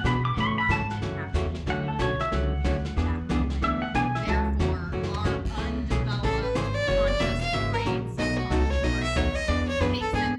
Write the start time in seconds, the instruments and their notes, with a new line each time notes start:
0.04 upright bass B2, hollow-body jazz guitar E3 B3 D4 G#4, pedal steel guitar B5, snare, hi-hat pedal
0.25 pedal steel guitar D6
0.36 upright bass A2, hollow-body jazz guitar C#3 E3 A3 C#4 F#4, pedal steel guitar C#6, brush sweep, snare
0.58 pedal steel guitar B5
0.69 upright bass G#2, hollow-body jazz guitar C#3 E3 A3 C#4 F#4, pedal steel guitar A5, snare, hi-hat pedal
0.90 pedal steel guitar F#5, snare
1.01 upright bass F#2, hollow-body jazz guitar C#3 E3 A3 C#4 F#4, brush sweep, snare
1.33 upright bass E2, hollow-body jazz guitar C#3 E3 A3 C#4 F#4, snare, hi-hat pedal
1.55 snare
1.66 upright bass D2, hollow-body jazz guitar D3 F#3 A3 C#4 F#4, pedal steel guitar F#5, brush sweep, snare
1.88 pedal steel guitar A4
1.99 upright bass B1, hollow-body jazz guitar D3 F#3 A3 C#4 F#4, pedal steel guitar C#5, snare, hi-hat pedal
2.19 pedal steel guitar E5, muted upright bass stroke, snare
2.31 upright bass C#2, hollow-body jazz guitar D3 F#3 A3 C#4 F#4, pedal steel guitar F#5, brush sweep, snare
2.64 upright bass D2, hollow-body jazz guitar D3 F#3 A3 C#4 F#4, snare, hi-hat pedal
2.85 snare
2.96 upright bass E2, hollow-body jazz guitar E3 B3 D4 G#4, brush sweep, snare
3.29 upright bass C#2, hollow-body jazz guitar E3 B3 D4 G#4, snare, hi-hat pedal
3.50 snare
3.62 upright bass D2, hollow-body jazz guitar E3 B3 D4 G#4, pedal steel guitar E5, brush sweep, snare
3.82 pedal steel guitar F#5
3.94 upright bass B1, hollow-body jazz guitar E3 B3 D4 G#4, pedal steel guitar G#5, snare, hi-hat pedal
4.15 pedal steel guitar E5, snare
4.26 upright bass C#2, hollow-body jazz guitar C#3 E3 A3 C#4 F#4, pedal steel guitar A5, brush sweep, snare
4.59 upright bass E2, hollow-body jazz guitar C#3 E3 A3 C#4 F#4, snare, hi-hat pedal
4.92 upright bass F#2, hollow-body jazz guitar C#3 E3 A3 C#4 F#4
5.03 snare
5.14 floor tom
5.24 upright bass G#2, hollow-body jazz guitar C#3 E3 A3 C#4 F#4, snare, hi-hat pedal
5.45 muted upright bass stroke, kick, crash
5.57 upright bass C#2, hollow-body jazz guitar C#3 E3 A3 C#4 G#4, brush sweep, snare
5.90 upright bass B1, hollow-body jazz guitar C#3 E3 A3 C#4 G#4, snare, hi-hat pedal
6.11 snare
6.23 upright bass A1, hollow-body jazz guitar C#3 E3 A3 C#4 G#4, fiddle A4, brush sweep, snare
6.42 fiddle B4
6.55 upright bass G#1, hollow-body jazz guitar C#3 E3 A3 C#4 G#4, fiddle C5, snare, hi-hat pedal
6.74 fiddle D5
6.87 upright bass F#1, hollow-body jazz guitar C#3 E3 A#3 C#4 F#4, fiddle C#5, brush sweep, snare
7.08 fiddle D5
7.20 upright bass E1, hollow-body jazz guitar C#3 E3 A#3 C#4 F#4, fiddle E5, snare, hi-hat pedal
7.41 fiddle F5, snare
7.53 upright bass G#1, hollow-body jazz guitar C#3 E3 A#3 C#4 F#4, fiddle E5, brush sweep, snare
7.73 fiddle A#4
7.85 upright bass A#1, hollow-body jazz guitar C#3 E3 A#3 C#4 F#4, snare, hi-hat pedal
8.17 upright bass B1, hollow-body jazz guitar B2 F#3 A3 D#4 F#4, fiddle D#5, brush sweep, snare
8.38 fiddle F#4
8.50 upright bass C#2, hollow-body jazz guitar B2 F#3 A3 D#4 F#4, fiddle A4, snare, hi-hat pedal
8.70 fiddle C#5, snare
8.82 upright bass B1, hollow-body jazz guitar B2 F#3 A3 D#4 F#4, fiddle D#5, brush sweep, snare
9.03 fiddle E5
9.15 upright bass D#2, hollow-body jazz guitar B2 F#3 A3 D#4 F#4, fiddle C#5, snare, hi-hat pedal
9.35 fiddle D#5, muted upright bass stroke
9.48 upright bass E2, hollow-body jazz guitar E3 B3 D4 G#4, fiddle D5, brush sweep, snare
9.68 fiddle C#5
9.80 upright bass F#2, hollow-body jazz guitar E3 B3 D4 G#4, fiddle B4, snare, hi-hat pedal
10.00 fiddle A4, muted upright bass stroke
10.12 upright bass G#2, hollow-body jazz guitar E3 B3 D4 G#4, fiddle G#4, brush sweep, snare